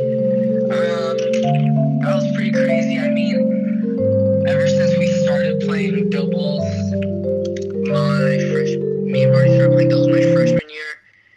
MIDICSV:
0, 0, Header, 1, 2, 480
1, 0, Start_track
1, 0, Tempo, 628272
1, 1095, Time_signature, 4, 2, 24, 8
1, 2541, Tempo, 650054
1, 5901, Tempo, 623701
1, 7991, End_track
2, 0, Start_track
2, 0, Title_t, "Marimba"
2, 0, Program_c, 0, 12
2, 0, Note_on_c, 0, 48, 44
2, 0, Note_on_c, 0, 69, 43
2, 24, Note_on_c, 0, 57, 38
2, 39, Note_on_c, 0, 72, 55
2, 89, Note_off_c, 0, 72, 0
2, 89, Note_on_c, 0, 72, 51
2, 94, Note_off_c, 0, 69, 0
2, 108, Note_off_c, 0, 48, 0
2, 138, Note_on_c, 0, 55, 41
2, 141, Note_off_c, 0, 72, 0
2, 141, Note_on_c, 0, 72, 61
2, 189, Note_off_c, 0, 72, 0
2, 189, Note_on_c, 0, 72, 55
2, 213, Note_off_c, 0, 57, 0
2, 235, Note_off_c, 0, 72, 0
2, 235, Note_on_c, 0, 72, 61
2, 265, Note_on_c, 0, 57, 41
2, 287, Note_off_c, 0, 72, 0
2, 287, Note_on_c, 0, 72, 55
2, 330, Note_off_c, 0, 55, 0
2, 354, Note_off_c, 0, 72, 0
2, 354, Note_on_c, 0, 72, 58
2, 377, Note_on_c, 0, 69, 45
2, 413, Note_off_c, 0, 72, 0
2, 413, Note_on_c, 0, 72, 55
2, 453, Note_off_c, 0, 57, 0
2, 465, Note_off_c, 0, 72, 0
2, 465, Note_on_c, 0, 72, 59
2, 505, Note_on_c, 0, 67, 37
2, 527, Note_off_c, 0, 72, 0
2, 527, Note_on_c, 0, 72, 51
2, 569, Note_off_c, 0, 69, 0
2, 575, Note_off_c, 0, 72, 0
2, 575, Note_on_c, 0, 72, 59
2, 620, Note_on_c, 0, 69, 50
2, 621, Note_off_c, 0, 67, 0
2, 623, Note_off_c, 0, 72, 0
2, 623, Note_on_c, 0, 72, 57
2, 671, Note_off_c, 0, 72, 0
2, 671, Note_on_c, 0, 72, 57
2, 733, Note_off_c, 0, 72, 0
2, 733, Note_on_c, 0, 72, 56
2, 754, Note_on_c, 0, 67, 38
2, 783, Note_off_c, 0, 72, 0
2, 783, Note_on_c, 0, 72, 57
2, 810, Note_off_c, 0, 69, 0
2, 839, Note_off_c, 0, 72, 0
2, 839, Note_on_c, 0, 72, 51
2, 861, Note_on_c, 0, 69, 48
2, 865, Note_off_c, 0, 67, 0
2, 892, Note_off_c, 0, 72, 0
2, 892, Note_on_c, 0, 72, 59
2, 949, Note_off_c, 0, 72, 0
2, 949, Note_on_c, 0, 72, 57
2, 986, Note_on_c, 0, 57, 44
2, 1002, Note_off_c, 0, 72, 0
2, 1002, Note_on_c, 0, 72, 57
2, 1049, Note_off_c, 0, 69, 0
2, 1063, Note_off_c, 0, 72, 0
2, 1096, Note_on_c, 0, 77, 78
2, 1099, Note_on_c, 0, 50, 56
2, 1100, Note_off_c, 0, 57, 0
2, 1216, Note_on_c, 0, 57, 50
2, 1325, Note_off_c, 0, 77, 0
2, 1344, Note_on_c, 0, 60, 44
2, 1347, Note_on_c, 0, 76, 80
2, 1407, Note_off_c, 0, 57, 0
2, 1452, Note_on_c, 0, 58, 41
2, 1531, Note_off_c, 0, 60, 0
2, 1570, Note_off_c, 0, 76, 0
2, 1572, Note_off_c, 0, 58, 0
2, 1573, Note_on_c, 0, 74, 82
2, 1574, Note_on_c, 0, 57, 45
2, 1691, Note_on_c, 0, 55, 40
2, 1765, Note_off_c, 0, 57, 0
2, 1813, Note_off_c, 0, 55, 0
2, 1823, Note_on_c, 0, 57, 51
2, 1919, Note_off_c, 0, 74, 0
2, 1939, Note_on_c, 0, 72, 79
2, 1942, Note_on_c, 0, 60, 43
2, 2011, Note_off_c, 0, 57, 0
2, 2028, Note_off_c, 0, 50, 0
2, 2054, Note_on_c, 0, 76, 87
2, 2057, Note_off_c, 0, 72, 0
2, 2059, Note_on_c, 0, 57, 45
2, 2131, Note_off_c, 0, 60, 0
2, 2185, Note_on_c, 0, 60, 44
2, 2250, Note_off_c, 0, 57, 0
2, 2287, Note_off_c, 0, 76, 0
2, 2309, Note_on_c, 0, 74, 69
2, 2314, Note_on_c, 0, 57, 50
2, 2375, Note_off_c, 0, 60, 0
2, 2429, Note_on_c, 0, 55, 41
2, 2501, Note_off_c, 0, 57, 0
2, 2538, Note_off_c, 0, 74, 0
2, 2542, Note_on_c, 0, 57, 47
2, 2544, Note_on_c, 0, 72, 72
2, 2547, Note_off_c, 0, 55, 0
2, 2673, Note_on_c, 0, 55, 35
2, 2733, Note_off_c, 0, 57, 0
2, 2778, Note_on_c, 0, 57, 42
2, 2787, Note_off_c, 0, 55, 0
2, 2888, Note_off_c, 0, 72, 0
2, 2907, Note_on_c, 0, 60, 39
2, 2914, Note_on_c, 0, 70, 58
2, 2972, Note_off_c, 0, 57, 0
2, 3022, Note_on_c, 0, 72, 74
2, 3024, Note_off_c, 0, 60, 0
2, 3028, Note_off_c, 0, 70, 0
2, 3028, Note_on_c, 0, 44, 51
2, 3073, Note_off_c, 0, 72, 0
2, 3073, Note_on_c, 0, 72, 60
2, 3129, Note_off_c, 0, 72, 0
2, 3129, Note_on_c, 0, 72, 63
2, 3142, Note_on_c, 0, 55, 39
2, 3183, Note_off_c, 0, 72, 0
2, 3183, Note_on_c, 0, 72, 61
2, 3231, Note_off_c, 0, 72, 0
2, 3231, Note_on_c, 0, 72, 60
2, 3274, Note_on_c, 0, 51, 38
2, 3288, Note_off_c, 0, 72, 0
2, 3288, Note_on_c, 0, 72, 60
2, 3336, Note_off_c, 0, 55, 0
2, 3340, Note_off_c, 0, 72, 0
2, 3340, Note_on_c, 0, 72, 66
2, 3389, Note_on_c, 0, 50, 35
2, 3398, Note_off_c, 0, 72, 0
2, 3398, Note_on_c, 0, 72, 57
2, 3450, Note_off_c, 0, 72, 0
2, 3450, Note_on_c, 0, 72, 64
2, 3463, Note_off_c, 0, 51, 0
2, 3504, Note_off_c, 0, 72, 0
2, 3504, Note_on_c, 0, 72, 58
2, 3509, Note_off_c, 0, 50, 0
2, 3516, Note_on_c, 0, 55, 38
2, 3558, Note_off_c, 0, 72, 0
2, 3558, Note_on_c, 0, 72, 62
2, 3619, Note_off_c, 0, 72, 0
2, 3619, Note_on_c, 0, 72, 56
2, 3633, Note_on_c, 0, 53, 35
2, 3667, Note_off_c, 0, 72, 0
2, 3667, Note_on_c, 0, 72, 65
2, 3707, Note_off_c, 0, 55, 0
2, 3718, Note_off_c, 0, 72, 0
2, 3718, Note_on_c, 0, 72, 61
2, 3746, Note_on_c, 0, 55, 38
2, 3753, Note_off_c, 0, 53, 0
2, 3769, Note_off_c, 0, 72, 0
2, 3769, Note_on_c, 0, 72, 61
2, 3828, Note_off_c, 0, 72, 0
2, 3828, Note_on_c, 0, 72, 57
2, 3875, Note_on_c, 0, 51, 37
2, 3883, Note_off_c, 0, 72, 0
2, 3883, Note_on_c, 0, 72, 62
2, 3936, Note_off_c, 0, 72, 0
2, 3936, Note_on_c, 0, 72, 59
2, 3942, Note_off_c, 0, 55, 0
2, 3967, Note_off_c, 0, 44, 0
2, 3984, Note_off_c, 0, 72, 0
2, 3984, Note_on_c, 0, 72, 61
2, 3986, Note_on_c, 0, 55, 38
2, 4044, Note_off_c, 0, 72, 0
2, 4044, Note_on_c, 0, 72, 61
2, 4067, Note_off_c, 0, 51, 0
2, 4084, Note_off_c, 0, 72, 0
2, 4105, Note_on_c, 0, 51, 34
2, 4111, Note_on_c, 0, 70, 55
2, 4182, Note_off_c, 0, 55, 0
2, 4231, Note_off_c, 0, 70, 0
2, 4236, Note_on_c, 0, 68, 56
2, 4240, Note_on_c, 0, 55, 35
2, 4300, Note_off_c, 0, 51, 0
2, 4350, Note_on_c, 0, 53, 32
2, 4352, Note_on_c, 0, 67, 52
2, 4354, Note_off_c, 0, 68, 0
2, 4427, Note_off_c, 0, 55, 0
2, 4470, Note_off_c, 0, 53, 0
2, 4470, Note_on_c, 0, 55, 33
2, 4470, Note_on_c, 0, 68, 57
2, 4471, Note_off_c, 0, 67, 0
2, 4590, Note_off_c, 0, 68, 0
2, 4606, Note_on_c, 0, 53, 30
2, 4607, Note_on_c, 0, 70, 50
2, 4663, Note_off_c, 0, 55, 0
2, 4720, Note_off_c, 0, 53, 0
2, 4720, Note_off_c, 0, 70, 0
2, 4722, Note_on_c, 0, 72, 53
2, 4726, Note_on_c, 0, 55, 32
2, 4838, Note_off_c, 0, 72, 0
2, 4838, Note_on_c, 0, 74, 53
2, 4842, Note_on_c, 0, 51, 33
2, 4913, Note_off_c, 0, 55, 0
2, 4944, Note_on_c, 0, 76, 71
2, 4949, Note_on_c, 0, 43, 48
2, 4956, Note_off_c, 0, 74, 0
2, 4958, Note_off_c, 0, 51, 0
2, 5076, Note_on_c, 0, 55, 40
2, 5178, Note_off_c, 0, 76, 0
2, 5191, Note_on_c, 0, 74, 55
2, 5193, Note_on_c, 0, 67, 38
2, 5265, Note_off_c, 0, 55, 0
2, 5323, Note_on_c, 0, 65, 33
2, 5383, Note_off_c, 0, 67, 0
2, 5419, Note_off_c, 0, 74, 0
2, 5429, Note_on_c, 0, 72, 64
2, 5434, Note_on_c, 0, 67, 43
2, 5435, Note_off_c, 0, 65, 0
2, 5564, Note_on_c, 0, 65, 37
2, 5620, Note_off_c, 0, 67, 0
2, 5674, Note_off_c, 0, 65, 0
2, 5681, Note_on_c, 0, 67, 45
2, 5769, Note_off_c, 0, 72, 0
2, 5801, Note_on_c, 0, 55, 41
2, 5803, Note_on_c, 0, 70, 66
2, 5861, Note_off_c, 0, 67, 0
2, 5869, Note_off_c, 0, 43, 0
2, 5910, Note_off_c, 0, 70, 0
2, 5911, Note_on_c, 0, 50, 43
2, 5917, Note_on_c, 0, 74, 77
2, 5983, Note_off_c, 0, 55, 0
2, 6025, Note_on_c, 0, 55, 39
2, 6100, Note_off_c, 0, 50, 0
2, 6140, Note_on_c, 0, 72, 70
2, 6141, Note_on_c, 0, 67, 47
2, 6142, Note_off_c, 0, 74, 0
2, 6216, Note_off_c, 0, 55, 0
2, 6269, Note_on_c, 0, 65, 36
2, 6334, Note_off_c, 0, 67, 0
2, 6372, Note_off_c, 0, 72, 0
2, 6386, Note_off_c, 0, 65, 0
2, 6387, Note_on_c, 0, 67, 44
2, 6389, Note_on_c, 0, 70, 75
2, 6511, Note_on_c, 0, 65, 37
2, 6576, Note_off_c, 0, 67, 0
2, 6615, Note_off_c, 0, 70, 0
2, 6620, Note_on_c, 0, 67, 47
2, 6622, Note_on_c, 0, 69, 71
2, 6626, Note_off_c, 0, 65, 0
2, 6742, Note_on_c, 0, 55, 44
2, 6812, Note_off_c, 0, 67, 0
2, 6852, Note_off_c, 0, 69, 0
2, 6861, Note_off_c, 0, 55, 0
2, 6865, Note_on_c, 0, 48, 59
2, 6866, Note_on_c, 0, 72, 80
2, 6919, Note_off_c, 0, 72, 0
2, 6919, Note_on_c, 0, 72, 67
2, 6972, Note_off_c, 0, 72, 0
2, 6972, Note_on_c, 0, 72, 68
2, 6991, Note_on_c, 0, 52, 46
2, 7032, Note_off_c, 0, 72, 0
2, 7032, Note_on_c, 0, 72, 64
2, 7081, Note_off_c, 0, 72, 0
2, 7081, Note_on_c, 0, 72, 66
2, 7112, Note_on_c, 0, 64, 50
2, 7136, Note_off_c, 0, 72, 0
2, 7136, Note_on_c, 0, 72, 64
2, 7179, Note_off_c, 0, 52, 0
2, 7197, Note_off_c, 0, 72, 0
2, 7197, Note_on_c, 0, 72, 67
2, 7245, Note_on_c, 0, 62, 39
2, 7257, Note_off_c, 0, 72, 0
2, 7257, Note_on_c, 0, 72, 62
2, 7300, Note_off_c, 0, 64, 0
2, 7311, Note_off_c, 0, 72, 0
2, 7311, Note_on_c, 0, 72, 72
2, 7354, Note_off_c, 0, 62, 0
2, 7362, Note_on_c, 0, 64, 50
2, 7369, Note_off_c, 0, 72, 0
2, 7369, Note_on_c, 0, 72, 61
2, 7427, Note_off_c, 0, 72, 0
2, 7427, Note_on_c, 0, 72, 69
2, 7475, Note_on_c, 0, 62, 41
2, 7481, Note_off_c, 0, 72, 0
2, 7481, Note_on_c, 0, 72, 61
2, 7533, Note_off_c, 0, 72, 0
2, 7533, Note_on_c, 0, 72, 70
2, 7544, Note_off_c, 0, 64, 0
2, 7589, Note_off_c, 0, 62, 0
2, 7597, Note_off_c, 0, 72, 0
2, 7597, Note_on_c, 0, 72, 64
2, 7601, Note_on_c, 0, 64, 53
2, 7660, Note_off_c, 0, 72, 0
2, 7660, Note_on_c, 0, 72, 67
2, 7711, Note_on_c, 0, 52, 48
2, 7717, Note_off_c, 0, 72, 0
2, 7717, Note_on_c, 0, 72, 65
2, 7776, Note_off_c, 0, 72, 0
2, 7776, Note_on_c, 0, 72, 68
2, 7782, Note_off_c, 0, 64, 0
2, 7794, Note_off_c, 0, 48, 0
2, 7831, Note_off_c, 0, 72, 0
2, 7831, Note_on_c, 0, 72, 66
2, 7832, Note_on_c, 0, 58, 48
2, 7887, Note_off_c, 0, 72, 0
2, 7887, Note_on_c, 0, 72, 70
2, 7897, Note_off_c, 0, 52, 0
2, 7943, Note_off_c, 0, 72, 0
2, 7943, Note_on_c, 0, 72, 65
2, 7953, Note_on_c, 0, 52, 47
2, 7991, Note_off_c, 0, 52, 0
2, 7991, Note_off_c, 0, 58, 0
2, 7991, Note_off_c, 0, 72, 0
2, 7991, End_track
0, 0, End_of_file